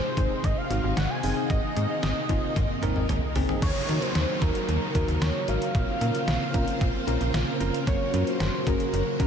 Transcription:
Already playing: C3 D#3 G#3 D#4 C5
0.17 G#1 C4 D#4 G#4, kick, closed hi-hat
0.44 G#1 D#5, kick, closed hi-hat
0.57 F5
0.70 G#1 C4 D#4 F#4, closed hi-hat
0.84 G#1
0.97 G#1 F#5, snare, closed hi-hat
1.10 G#5
1.23 F#1 C4 D#4 G#4, open hi-hat
1.37 C4 D#4 G#4
1.50 G#1 A#3 D#5, kick, closed hi-hat
1.76 G#2 C4 D#4 G#4, closed hi-hat
1.90 C4 D#4 G#4
2.03 G#1, snare, closed hi-hat
2.29 G#1 C4 D#4 F4, kick, closed hi-hat
2.56 G#1, kick, closed hi-hat, high tom
2.83 G#1 C4 D#4 A#4, closed hi-hat, mid tom
2.96 G#1, mid tom
3.09 G#1, closed hi-hat, mid tom
3.35 C#2 C4 D#4 G#4, floor tom, open hi-hat
3.49 C4 D#4 G#4, floor tom
3.62 D#2 C#3 F#3 A#3 D#4 C#5, kick, closed hi-hat, crash, downlifter
3.89 D#3 D#4 F#4 A#4, closed hi-hat
4.02 C5, closed hi-hat
4.15 D#2, snare, closed hi-hat
4.42 D#2 D#4 F#4 A#4, kick, closed hi-hat
4.55 closed hi-hat
4.68 D#2, closed hi-hat
4.95 D#2 D#4 F#4 A#4, kick, closed hi-hat
5.08 D#2, closed hi-hat
5.21 D#2 C#5, snare, closed hi-hat
5.48 G#1 D#4 F#4 A#4 F5, closed hi-hat
5.62 closed hi-hat
5.75 A#1 C4 F4, kick, closed hi-hat
6.01 A#2 C#4 F4 A#4, closed hi-hat
6.15 closed hi-hat
6.28 A#1, snare, closed hi-hat
6.54 A#1 C#4 F4 A#4, kick, closed hi-hat
6.68 closed hi-hat
6.81 A#1, kick, closed hi-hat
7.07 A#1 C#4 F4 A#4, closed hi-hat
7.21 A#1, closed hi-hat
7.34 A#1, snare, closed hi-hat
7.60 F1 C#4 F4 A#4, closed hi-hat
7.74 closed hi-hat
7.87 F#1 F#3 F#4 C#5, kick, closed hi-hat
8.14 F#2 C#4 F#4 A#4, closed hi-hat
8.27 C5, closed hi-hat
8.40 F#1, snare, closed hi-hat
8.67 F#1 C#4 F#4 G#4 A#4, kick, closed hi-hat
8.80 closed hi-hat
8.93 F#1, closed hi-hat
9.20 F#1 C#4 F#4 A#4, kick, closed hi-hat

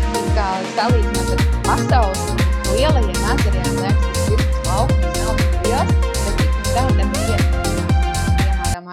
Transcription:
Already playing: C3 G3 A#3 D#4 F4 A#4, riser, swell
0.02 D#4, closed hi-hat
0.14 G3 D#4 F4 A#4, open hi-hat, tambourine
0.27 D#4, kick, closed hi-hat, tambourine
0.53 snare
0.64 snare
0.78 snare
0.89 C#3 G#3 A#3 C#4 F4 G#4 A#4, kick, closed hi-hat, tambourine
1.03 A#3, closed hi-hat
1.14 A#1 A#3, open hi-hat, tambourine
1.27 A#1, closed hi-hat, tambourine
1.39 A#3, kick, clap, closed hi-hat, tambourine
1.52 A#1 A#3, closed hi-hat
1.64 A#1 G#3 C#4 F4 G#4 A#4, open hi-hat, tambourine
1.77 A#2 A#3, closed hi-hat, tambourine
1.89 A#3, kick, closed hi-hat, tambourine
2.02 G#4, closed hi-hat
2.14 F2, open hi-hat, tambourine
2.27 A#1, closed hi-hat, tambourine
2.39 C5, kick, clap, closed hi-hat, tambourine
2.53 closed hi-hat
2.64 A#1, open hi-hat, tambourine
2.77 A#1, closed hi-hat, tambourine
2.89 G#3 C#4 D#4 F4 A#4, kick, closed hi-hat, tambourine
3.02 A#3, closed hi-hat
3.14 A#1 A#3 A#4, open hi-hat, tambourine
3.27 A#1, closed hi-hat, tambourine
3.39 A#3, kick, clap, closed hi-hat
3.52 A#1 A#3, closed hi-hat
3.64 A#1 G#3 C#4 F4 A#4, open hi-hat, tambourine
3.77 A#2 A#3, closed hi-hat, tambourine
3.89 A#3 C5, kick, closed hi-hat, tambourine
4.02 A#4, closed hi-hat
4.14 F2, open hi-hat, tambourine
4.27 A#1, kick, closed hi-hat, tambourine
4.39 kick, clap, closed hi-hat, tambourine
4.52 closed hi-hat
4.64 A#1, open hi-hat, tambourine
4.78 A#1, closed hi-hat, tambourine
4.89 D#3 G#3 C4 D#4 F4 C5, kick, closed hi-hat, tambourine
5.02 F4, closed hi-hat
5.14 F1 F4, open hi-hat, tambourine
5.27 F1, closed hi-hat, tambourine
5.39 F4, kick, clap, closed hi-hat, tambourine
5.52 F1 F4, closed hi-hat
5.64 F1 G#3 D#4 F4 A#4 C5, open hi-hat, tambourine
5.77 F2 F4, closed hi-hat, tambourine
5.89 F4, kick, closed hi-hat, tambourine
6.02 C5, closed hi-hat
6.14 C2, open hi-hat, tambourine
6.27 F1, closed hi-hat, tambourine
6.39 C5, kick, clap, closed hi-hat, tambourine
6.53 closed hi-hat
6.64 F1, open hi-hat, tambourine
6.77 F1, closed hi-hat, tambourine
6.89 G#3 A#3 D#4 F4 G#4 C5, kick, closed hi-hat, tambourine
7.03 C4, closed hi-hat
7.14 F1 C4 F5, open hi-hat, tambourine
7.27 F1, closed hi-hat, tambourine
7.39 C4, kick, clap, closed hi-hat, tambourine
7.52 F1 C4, closed hi-hat
7.64 F1 G#3 D#4 F4 G4 C5, open hi-hat, tambourine
7.77 F2 C4, closed hi-hat, tambourine
7.89 C4 G5, kick, closed hi-hat, tambourine
8.03 F4, closed hi-hat
8.14 F1, open hi-hat, tambourine
8.27 F2, kick, closed hi-hat, tambourine
8.39 kick, clap, closed hi-hat, tambourine
8.53 closed hi-hat
8.64 F1, open hi-hat, tambourine

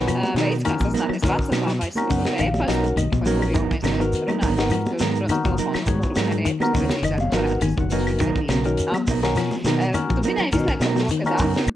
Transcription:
Already playing: B3 C#4 D#4 F#4 A#4 B4
0.06 B2 F3, closed hi-hat, high conga, claves, shekere
0.23 high conga, shekere
0.34 B2 D#3 F#3 B3 D#4 A#4, snare, closed hi-hat, shekere
0.52 closed hi-hat, shekere
0.65 D#3 C#4 D#4 F#4 A#4, closed hi-hat, high conga, claves, shekere
0.80 A#1, muted clean electric guitar stroke, kick, closed hi-hat, high conga, shekere
0.93 F#3 B3 D#4 A#4, closed hi-hat, shekere
1.09 F#3, muted fingered electric bass stroke, claves, shekere
1.23 B2 D#3 C#4 D#4 F#4 A#4, kick, snare, closed hi-hat, shekere
1.38 muted fingered electric bass stroke, kick, shekere
1.51 B2 F#3 B3 D#4, muted clean electric guitar stroke, snare, closed hi-hat, high conga, claves, shekere
1.67 F#3, snare, closed hi-hat, shekere
1.81 closed hi-hat, high conga, shekere
1.95 C#4 D#4 F#4 A#4, muted clean electric guitar stroke, closed hi-hat, high conga, claves, shekere
2.10 F#2 C#3 B3 D#4 F#5, muted clean electric guitar stroke, kick, open hi-hat, shekere
2.25 B3 D#4 A#4, snare, closed hi-hat, shekere
2.38 A#1 D#3 F5, closed hi-hat, high conga, claves, shekere
2.54 high conga, shekere
2.68 B1 F3 F#3 B3 C#4 D#4 F#4 A#4 F#5, snare, closed hi-hat, shekere
2.84 closed hi-hat, shekere
2.96 B1 D#3 D#5, closed hi-hat, high conga, claves, shekere
3.12 A#1 B2, kick, high conga, shekere
3.25 F#3 B3 C#4 D#4 F#4 A#4 C#5, open hi-hat, shekere
3.41 claves, shekere
3.54 G#1 D#3 F#3 B3 D#4 A#4, kick, closed hi-hat, high conga, shekere
3.71 kick, shekere
3.83 G#1 C#3 F#3 B3 D#4 A#4, snare, closed hi-hat, high conga, claves, shekere
4.00 D#3 B3 D#4 F#4 A#4, closed hi-hat, shekere
4.13 closed hi-hat, high conga, shekere
4.27 F#3 B3 D#4 A#4, closed hi-hat, high conga, claves, shekere
4.41 G#1 F#3 B3 D#4 A#4, kick, open hi-hat, shekere
4.56 D#3 B3 D#4 F#4 A#4, snare, closed hi-hat, shekere
4.70 G#2 F3, closed hi-hat, high conga, claves, shekere
4.86 high conga, shekere
4.99 G#2 D#3 F#3 B3 A#4, muted clean electric guitar stroke, snare, closed hi-hat, shekere
5.15 closed hi-hat, shekere
5.28 D#3 B3 D#4 F#4 A#4, closed hi-hat, high conga, claves, shekere
5.45 F#1 F3, kick, closed hi-hat, high conga, shekere
5.58 F#3 D#4 A#4, closed hi-hat, shekere
5.74 F#3, muted fingered electric bass stroke, snare, claves, shekere
5.86 G#2 D#3 B3 D#4 F#4 C#5, kick, closed hi-hat, high conga, shekere
6.02 muted fingered electric bass stroke, kick, shekere
6.15 G#2 F#3 D#4 A#4, snare, closed hi-hat, high conga, claves, shekere
6.31 F#3, closed hi-hat, shekere
6.45 D#3, closed hi-hat, high conga, shekere
6.60 B3 D#4 F#4 A#4, closed hi-hat, high conga, claves, shekere
6.74 D#2 C#3 F#3 B3 D#4 A#4 C#5, kick, open hi-hat, shekere
6.89 snare, closed hi-hat, shekere
7.02 F#1 D#3 D#5, closed hi-hat, high conga, claves, shekere
7.18 F5, high conga, shekere
7.32 G#1 F3 F#3 B3 D#4 F#4 A#4 F#5, snare, closed hi-hat, shekere
7.47 closed hi-hat, shekere
7.61 G#1 D#3 G#5, closed hi-hat, high conga, claves, shekere
7.77 F#1 D#3 F#5, kick, high conga, shekere
7.90 F#3 B3 D#4 F#4 A#4 G#5, open hi-hat, shekere
8.07 claves, shekere
8.19 B1 D#3 F#3 B3 D#4 A#4, kick, closed hi-hat, high conga, shekere
8.36 kick, shekere
8.48 B1 C#3 F#3 B3 A#4, muted clean electric guitar stroke, snare, closed hi-hat, high conga, claves, shekere
8.64 D#3 C#4 D#4 F#4 A#4, closed hi-hat, shekere
8.77 closed hi-hat, high conga, shekere
8.92 F#3, closed hi-hat, high conga, claves, shekere
9.07 B1 F#3 B3 D#4 A#4, kick, open hi-hat, high conga, shekere
9.23 D#3 B3 C#4 D#4 F#4 A#4, snare, closed hi-hat, shekere
9.35 B2 F3, snare, closed hi-hat, high conga, claves, shekere
9.51 high conga, shekere
9.64 B2 D#3 F#3 B3 D#4 A#4, snare, closed hi-hat, shekere
9.81 closed hi-hat, shekere
9.94 D#3 C#4 D#4 F#4 A#4, closed hi-hat, high conga, claves, shekere
10.10 A#1 F3, kick, closed hi-hat, shekere
10.23 F#3 B3 D#4 A#4, closed hi-hat, shekere
10.37 F#3, muted fingered electric bass stroke, claves, shekere
10.51 B2 D#3 C#4 D#4 F#4 A#4, kick, closed hi-hat, high conga, shekere
10.68 muted fingered electric bass stroke, kick, shekere
10.80 B2 F#3 B3 D#4 A#4, snare, closed hi-hat, high conga, claves, shekere
10.96 F#3, snare, closed hi-hat, shekere
11.08 D#3, closed hi-hat, high conga, shekere
11.24 B3 C#4 D#4 F#4 A#4, closed hi-hat, high conga, claves, shekere
11.38 F#2 C#3 F#3 B3 D#4 A#4, kick, open hi-hat, shekere
11.53 B3 D#4 A#4, snare, closed hi-hat, shekere
11.67 A#1

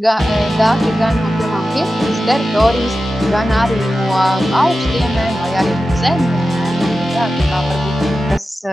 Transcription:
0.19 A1 A2 E3 A3 B3 A4 E5, kick, closed hi-hat
0.35 kick
0.50 closed hi-hat
0.65 closed hi-hat
0.80 snare, closed hi-hat
1.09 A2 E3 A3, kick, closed hi-hat
1.39 A2, closed hi-hat
1.70 closed hi-hat
1.85 closed hi-hat
2.00 snare, closed hi-hat
2.30 closed hi-hat
2.58 C2 C3 G3 C4 D4 C5, kick, closed hi-hat
2.90 closed hi-hat
3.20 snare, closed hi-hat
3.48 C3 G3 C4, kick, closed hi-hat
3.65 closed hi-hat
3.79 C3, closed hi-hat
4.09 closed hi-hat
4.25 closed hi-hat
4.39 snare, closed hi-hat
4.70 closed hi-hat
4.85 kick
4.98 F2 C3 F3 C4 A4 F5, kick, closed hi-hat
5.15 kick, snare
5.29 closed hi-hat
5.44 closed hi-hat
5.59 snare, closed hi-hat
5.89 F2 C3 F3, kick, closed hi-hat
6.18 F3, closed hi-hat
6.50 closed hi-hat
6.65 closed hi-hat
6.80 snare, closed hi-hat
7.10 closed hi-hat
7.38 D2 D3 A3 D4, kick, closed hi-hat
7.70 closed hi-hat
8.00 snare, closed hi-hat
8.29 D3 A3 D4, kick, closed hi-hat

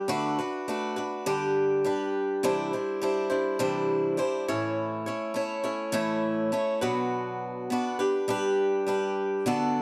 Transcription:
0.08 D3 A3 D4 F#4 B4
0.39 D4 F#4 B4
0.68 A3 D4 F#4 B4
0.96 D4 F#4 B4
1.26 D3 G3 D4 G4 B4
1.84 G3 D4 G4 B4
2.43 C3 E3 G3 D4 E4 C5
2.73 G3 D4 E4 C5
3.02 G3 D4 E4 C5
3.30 G3 D4 E4 C5
3.59 C3 E3 G3 D4 E4 C5
4.17 G3 D4 E4 C5
4.48 A2 E3 A3 C#4 E4 C#5
5.06 A3 C#4 E4 C#5
5.34 A3 C#4 E4 C#5
5.64 A3 C#4 E4 C#5
5.92 A2 E3 A3 C#4 E4 C#5
6.52 A3 C#4 E4 C#5
6.81 B2 F#3 B3 D4 F#4 B4
7.70 B3 D4 F#4 B4
7.99 D4 G4 B4
8.28 G3 D4 G4 B4
8.87 G3 D4 G4 B4
9.46 D3 B3 D4 F#4 A4

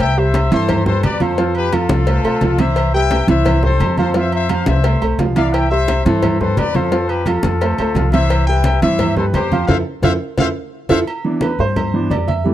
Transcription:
0.00 C2 E5 G5, high conga, low agogo
0.17 G3 G4 C5 E5, high conga
0.34 cowbell, high conga, low timbale, low agogo
0.51 G2 E3 E4 A4 C5 E5, cowbell
0.69 cowbell, high conga, low conga, low agogo
0.86 G3 G4 A4 B4 C5, high conga, low conga
1.03 F2 B4 D5, cowbell, high conga, low timbale, low agogo
1.20 F3 F4 A4 C5 F5, high conga, low agogo
1.37 F3 F4 F5, cowbell, high conga
1.55 G4 B4, high conga, low agogo
1.73 F3 F4 A4 F5, cowbell, high conga, low timbale, low agogo
1.89 C2, cowbell, high conga
2.07 A3 A4 C5, cowbell, low agogo
2.24 B1 A3 A4 C5, high conga, low agogo
2.41 C2 F3 F4 F5, cowbell, high conga, low timbale
2.58 E3 E4 C5 E5, cowbell, high conga, low agogo
2.76 cowbell, high conga, low agogo
2.93 G3 G4 B4 E5 G5, high conga
3.11 cowbell, high conga, low timbale, low agogo
3.28 C2 E3 E4 C5 E5, cowbell
3.45 cowbell, high conga, low conga, low agogo
3.63 G3 G4 A4 C5, high conga, low conga
3.80 F2, cowbell, high conga, low timbale, low agogo
3.97 F3 F4 A4 C5 F5, high conga, low agogo
4.14 F3 F4 C5 E5 F5, cowbell, high conga
4.32 C5 E5, high conga, low agogo
4.49 F3 F4 C5 F5, cowbell, high conga, low timbale, low agogo
4.66 C2 C5 E5, cowbell, high conga
4.84 A3 A4 C5, cowbell, high conga, low agogo
5.01 B1 A3 A4 C5, high conga, low agogo
5.19 C2 F3 F4 F5, cowbell, high conga, low timbale
5.36 E3 E4 D5 E5 F5, cowbell, high conga, low agogo
5.53 E5 G5, cowbell, high conga, low agogo
5.70 G3 G4 C5 E5, high conga
5.88 cowbell, high conga, low timbale, low agogo
6.05 G2 E3 E4 A4 C5 E5, cowbell
6.23 cowbell, high conga, low conga, low agogo
6.40 G3 G4 A4 B4 C5, high conga, low conga
6.57 F2 B4 D5, cowbell, high conga, low timbale, low agogo
6.74 F3 F4 A4 C5 F5, high conga, low agogo
6.92 F3 F4 F5, cowbell, high conga
7.08 G4 B4, high conga, low agogo
7.26 F3 F4 A4 F5, cowbell, high conga, low timbale, low agogo
7.43 F2, cowbell, high conga
7.61 A3 A4 C5, cowbell, high conga, low agogo
7.78 D2 A3 A4 C5, high conga, low agogo
7.95 C2 F3 F4 F5, cowbell, high conga, low timbale
8.12 E3 E4 C5 E5, cowbell, high conga, low agogo
8.29 cowbell, high conga, low agogo
8.47 G3 G4 B4 E5 G5, high conga
8.64 cowbell, high conga, low timbale, low agogo
8.82 G2 E3 E4 C5 E5, cowbell
8.99 cowbell, high conga, low conga, low agogo
9.17 G3 G4 A4 B4 C5, high conga, low conga
9.33 F2 G4 C5, cowbell, high conga, low timbale, low agogo
9.52 F3 F4 F5, high conga, low agogo
9.68 F2 E4 F4 A4 C5 E5 F5, cowbell, high conga, high timbale
10.02 F2 E4 F4 A4 C5 E5 F5, cowbell, high conga, high timbale
10.38 F2 E4 F4 A4 C5 E5 F5, cowbell, high conga, high timbale
10.89 F2 E4 F4 A4 C5 E5 F5, cowbell, high conga, high timbale
11.07 high conga, low agogo
11.25 E3 B3 D4, high conga
11.41 B4, high conga, low timbale, low agogo
11.59 G2 C5
11.76 high conga, low conga, low agogo
11.94 E3 B3 D4, high conga
12.10 F2 D5, high conga, low timbale, low agogo
12.28 E5, high conga, low agogo
12.44 E3 G3 A3, high conga

